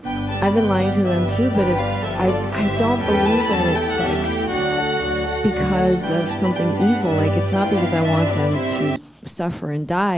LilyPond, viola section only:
\new Staff \with { instrumentName = "Viola section" } { \time 3/4 \key g \major \tempo 4 = 120 <b d'>8 <g b>8 <b d'>8 <g b>8 <b d'>8 <g b>8 | <f d'>8 <g b>8 <f d'>8 <g b>8 <e c'>8 <g e'>8 | <g cis'>8 <a e'>8 <g cis'>8 <a e'>8 <g cis'>8 <a e'>8 | <fis d'>8 <a fis'>8 <fis d'>8 <a fis'>8 <fis d'>8 <a fis'>8 |
<g d'>8 b8 <g d'>8 b8 <g d'>8 b8 | <d' f'>8 <b d'>8 <d' f'>8 <b d'>8 <g e'>8 <c' g'>8 | }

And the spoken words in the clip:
I've been lying to them too, but it's, I, I don't believe that it's like, because of something evil. Like, it's not because I want them to suffer and die.